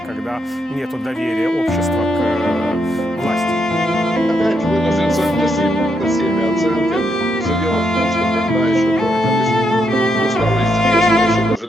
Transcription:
Already playing: grand piano F2 F3 A3 C4
0.09 cello C4
1.16 cello E4
1.68 grand piano F2, cello D4
1.93 grand piano F3
2.19 grand piano C4
2.45 grand piano A3
2.72 grand piano F3, cello C4
2.99 grand piano C4
3.22 grand piano A3, cello F4
3.48 grand piano F3
3.71 grand piano E3
3.93 grand piano A3
4.16 grand piano C4, cello E4
4.40 grand piano A3
4.62 grand piano E2, cello D4
4.86 grand piano G3
5.09 grand piano C4
5.33 grand piano A#3
5.57 grand piano G3
5.79 grand piano C4
6.03 grand piano A#3, cello E4
6.26 grand piano G3
6.49 grand piano F3
6.72 grand piano A#3
6.96 grand piano C4, cello G4
7.21 grand piano A#3
7.45 grand piano F2, cello F4
7.71 grand piano A3
7.97 grand piano C4
8.23 grand piano A3
8.49 grand piano C3, cello E4
8.75 grand piano C4
9.00 grand piano A3, cello A4
9.24 grand piano C3
9.46 grand piano A#2
9.70 grand piano A3
9.91 grand piano C4, cello G4
10.15 grand piano A3
10.37 grand piano A1, cello F4
10.61 grand piano A3
10.84 grand piano C4
11.06 grand piano A3
11.28 grand piano A2
11.51 grand piano C4

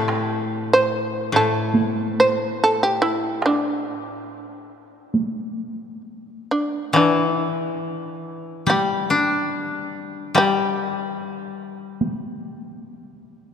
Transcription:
Already playing: koto A2, shamisen A4
0.08 taiko rim
0.73 shamisen C5
1.32 koto A2, shamisen A4
1.75 taiko high
2.20 shamisen C5
2.64 shamisen A4
2.83 shamisen G4
3.02 shamisen E4
3.42 shamisen D4, taiko rim
5.14 taiko high
6.51 shamisen D4
6.93 koto E3, shamisen D4, taiko rim
7.26 shamisen D#4
7.45 shamisen E4
8.67 koto G3, shamisen G4, taiko high
9.10 koto D4
10.35 koto G3, shamisen G4, taiko rim
12.01 taiko high

